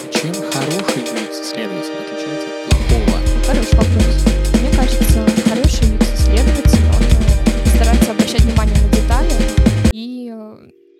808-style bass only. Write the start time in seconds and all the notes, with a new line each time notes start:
Already playing: D#1
0.33 A#1
0.88 D#2
1.07 F1
2.71 F1
3.26 D#1
3.81 F2
3.99 G1
4.72 D#1
5.64 D#1
6.19 A#1
6.74 D#2
6.92 F1
7.65 A#1
8.56 G#1
9.11 D#1
9.66 G#2
9.85 A#1